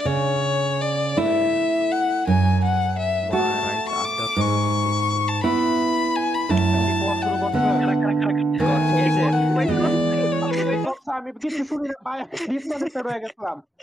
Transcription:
<<
  \new Staff \with { instrumentName = "Violin" } { \time 6/8 \key a \major \tempo 4. = 56 cis''4 d''8 e''4 fis''8 | gis''8 fis''8 e''8 a''8. cis'''16 d'''8 | cis'''4~ cis'''16 a''16 b''4 gis''16 b''16 | a''4 fis''8 fis''8 r4 |
gis''4 fis''8 d''8. cis''16 b'16 gis'16 | }
  \new Staff \with { instrumentName = "Nylon-string guitar" } { \time 6/8 \key a \major cis4. <a e'>4. | fis,4. <a fis'>4. | gis,4. <b e'>4. | <fis, a e'>4. <d a b>4. |
<dis a b>4. <e gis b>4. | }
>>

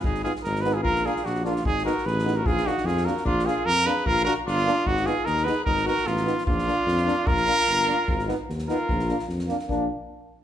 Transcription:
<<
  \new Staff \with { instrumentName = "Trumpet" } { \time 2/4 \tempo 4 = 149 aes'8 aes'8 bes'8 ces''16 aes'16 | bes'8 aes'8 ges'8 f'8 | aes'8 bes'8 ces''8. bes'16 | aes'8 ges'8 aes'8 bes'8 |
f'8 aes'8 bes'8 ces''8 | bes'8 bes'8 f'4 | ges'8 aes'8 bes'8 ces''8 | bes'8 bes'8 f'4 |
f'2 | bes'2~ | bes'8. r8. bes'8~ | bes'4 r4 |
r2 | }
  \new Staff \with { instrumentName = "Alto saxophone" } { \time 2/4 ees'8 f'8 ees'8 aes'16 f'16 | f'8 f'8 d'8 d'8 | ees'8 ges'8 aes'8. ges'16 | f'8 ees'8 f'8 ges'8 |
d'8 f'8 f'8 aes'8 | f'8 ges'8 d'4 | ees'8 f'8 ees'8 aes'8 | ees'8 ges'8 ces'4 |
d'2 | f'2~ | f'8. r8. f'8~ | f'4 r4 |
r2 | }
  \new Staff \with { instrumentName = "Euphonium" } { \time 2/4 r8 ees'8 r8 ees'8 | r8 d'8 r8 d'8 | r8 ees'8 r8 ees'8 | r8 d'8 r8 d'8 |
r8 d'8 r8 d'8 | r8 d'8 r8 d'8 | r8 ees'8 r8 ees'8 | r8 ees'8 r8 ees'8 |
r8 d'8 r8 d'8 | r8 d'8 r8 d'8 | r8 ees'8 r8 ees'8 | r8 d'8 r8 d'8 |
d'8 r4. | }
  \new Staff \with { instrumentName = "Trombone" } { \time 2/4 r8 ces'8 r8 ces'8 | r8 bes8 r8 bes8 | r8 ces'8 r8 ces'8 | r8 bes8 r8 bes8 |
r8 bes8 r8 bes8 | r8 bes8 r8 bes8 | r8 ces'8 r8 ces'8 | r8 ces'8 r8 ces'8 |
r8 bes8 r8 bes8 | r8 bes8 r8 bes8 | r8 ces'8 r8 ces'8 | r8 bes8 r8 bes8 |
bes8 r4. | }
  \new Staff \with { instrumentName = "Tuba" } { \clef bass \time 2/4 aes,,4 aes,,4 | bes,,4 bes,,4 | aes,,4 a,,4 | bes,,4 f,4 |
bes,,4 f,4 | bes,,4 g,,4 | aes,,4 ees,4 | aes,,4 a,,4 |
bes,,4 f,4 | bes,,4 g,,4 | aes,,4 ees,4 | bes,,4 f,4 |
bes,,8 r4. | }
  \new DrumStaff \with { instrumentName = "Drums" } \drummode { \time 2/4 bd16 sn16 sn16 sn16 sn16 sn16 sn8 | bd16 sn16 sn16 sn16 sn16 sn16 sn16 sn16 | bd16 sn16 sn16 sn16 sn16 sn16 sn8 | bd16 sn16 sn16 sn16 sn16 sn16 sn16 sn16 |
bd16 sn16 sn8 sn16 sn16 sn8 | bd16 sn16 sn8 sn16 sn16 sn8 | bd16 sn16 sn8 sn16 sn16 sn8 | bd16 sn16 sn16 sn16 sn16 sn16 sn16 sn16 |
bd16 sn16 sn8 sn16 sn16 sn8 | bd16 sn16 sn8 sn16 sn16 sn8 | bd16 sn16 sn8 sn16 sn16 sn8 | bd16 sn16 sn16 sn16 sn16 sn16 sn16 sn16 |
bd4 r4 | }
>>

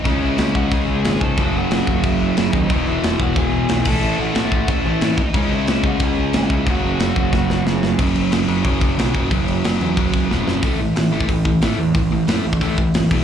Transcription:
<<
  \new Staff \with { instrumentName = "Lead electric guitar" } { \time 4/4 \key a \lydian \tempo 4 = 182 <dis' dis''>8 <e' e''>4 <fis' fis''>8 <gis' gis''>4. <a' a''>8~ | <a' a''>8 <fis' fis''>4. <e' e''>4 <e' e''>8 <dis' dis''>8~ | <dis' dis''>8 <e' e''>4 <fis' fis''>8 <gis' gis''>4. <a' a''>8~ | <a' a''>8 <fis' fis''>4. <e' e''>4 <e' e''>8 <dis' dis''>8~ |
<dis' dis''>8 <e' e''>4 <fis' fis''>8 <gis' gis''>4 <e' e''>4 | <fis' fis''>2. r4 | r1 | r1 |
r1 | r1 | }
  \new Staff \with { instrumentName = "Overdriven electric guitar" } { \clef bass \time 4/4 \key a \lydian <cis gis cis'>4. <cis gis cis'>4. <cis gis cis'>4 | <fis, cis fis>4. <fis, cis fis>4. <fis, cis fis>4 | <e, b, e>4. <e, b, e>4. <e, b, e>8 <a, e a>8~ | <a, e a>4 <a, e a>4. <a, e a>4 r8 |
<cis gis cis'>4. <cis gis cis'>4. <cis gis cis'>4 | <fis, cis fis>4. <fis, cis fis>4. <fis, cis fis>4 | r1 | r1 |
r1 | r1 | }
  \new Staff \with { instrumentName = "Distorted electric guitar" } { \clef bass \time 4/4 \key a \lydian <cis gis cis'>1 | <fis, cis fis>1 | <e, b, e>2.~ <e, b, e>8 <a, e a>8~ | <a, e a>2.~ <a, e a>8 r8 |
<cis gis cis'>1 | <fis, cis fis>1 | <fis, cis fis>4 <fis, cis fis>8 <fis, cis fis>8 <fis, cis fis>4 <fis, cis fis>8 <fis, cis fis>8 | <fis, cis fis>4 <fis, cis fis>8 <fis, cis fis>8 <fis, cis fis>4 <fis, cis fis>8 <fis, cis fis>8 |
<a, e a>8 <a, e>8 <a, e>8 <a, e a>8 <a, e>8 <a, e>8 <a, e a>8 <a, e>8 | <a, e>8 <a, e>8 <a, e a>8 <a, e>8 <a, e a>8 <a, e>8 <a, e>8 <e, b, e>8 | }
  \new Staff \with { instrumentName = "Overdriven electric guitar" } { \clef bass \time 4/4 \key a \lydian <cis gis cis'>1 | <fis, cis fis>1 | <e, b, e>2.~ <e, b, e>8 <a, e a>8~ | <a, e a>2.~ <a, e a>8 r8 |
<cis gis cis'>1 | <fis, cis fis>1 | <fis, cis fis>4 <fis, cis fis>8 <fis, cis fis>8 <fis, cis fis>4 <fis, cis fis>8 <fis, cis fis>8 | <fis, cis fis>4 <fis, cis fis>8 <fis, cis fis>8 <fis, cis fis>4 <fis, cis fis>8 <fis, cis fis>8 |
<a, e a>8 <a, e>8 <a, e>8 <a, e a>8 <a, e>8 <a, e>8 <a, e a>8 <a, e>8 | <a, e>8 <a, e>8 <a, e a>8 <a, e>8 <a, e a>8 <a, e>8 <a, e>8 <e, b, e>8 | }
  \new Staff \with { instrumentName = "Picked electric bass" } { \clef bass \time 4/4 \key a \lydian cis,8 cis,8 cis,8 cis,8 cis,8 cis,8 gis,,8 gis,8 | fis,,8 fis,,8 fis,,8 fis,,8 fis,,8 fis,,8 fis,,8 dis,8 | e,,8 e,,8 e,,8 e,,8 e,,8 e,,8 b,,8 a,,8 | a,,8 a,,8 a,,8 a,,8 a,,8 a,,8 a,,8 a,,8 |
cis,8 cis,8 cis,8 cis,8 cis,8 cis,8 gis,,8 cis,8 | fis,,8 fis,,8 fis,,8 fis,,8 fis,,8 fis,,8 fis,,8 fis,,8 | fis,,8 fis,,8 fis,,8 fis,,8 fis,,8 fis,,8 b,,8 fis,,8 | fis,,8 fis,,8 fis,,8 e,8 fis,,8 cis,8 e,,8 fis,,8 |
a,,8 a,,8 a,,4 a,,4 a,,8 e,8 | a,,8 a,,8 fis,8 a,,8 a,,4 fis,,8 e,,8 | }
  \new DrumStaff \with { instrumentName = "Drums" } \drummode { \time 4/4 <cymc bd>4 <cymc sn>8 bd8 <cymc bd>4 <cymc sn>8 bd8 | <cymc bd>4 <cymc sn>8 bd8 <cymc bd>4 <cymc sn>8 bd8 | <cymc bd>4 <cymc sn>8 bd8 <cymc bd>4 <cymc sn>8 <cymc bd>8 | cymc4 <cymc sn>8 bd8 <cymc bd>4 <cymc sn>8 bd8 |
<cymc bd>4 <cymc sn>8 bd8 <cymc bd>4 <cymc sn>8 bd8 | <cymc bd>4 <cymc sn>8 bd8 <bd sn>8 sn8 sn8 sn8 | <cymc bd>8 cymc8 <cymc sn>8 cymc8 <cymc bd>8 <cymc bd>8 <cymc sn>8 <cymc bd>8 | <cymc bd>8 cymc8 <cymc sn>8 cymc8 <cymc bd>8 <cymc bd>8 sn8 sn8 |
<hho bd>4 <hho sn>8. bd16 <hho bd>8 bd8 <hho sn>4 | <hho bd>4 <hho sn>8. bd16 <hho bd>8 bd8 <hho sn>8 <cymc bd>8 | }
>>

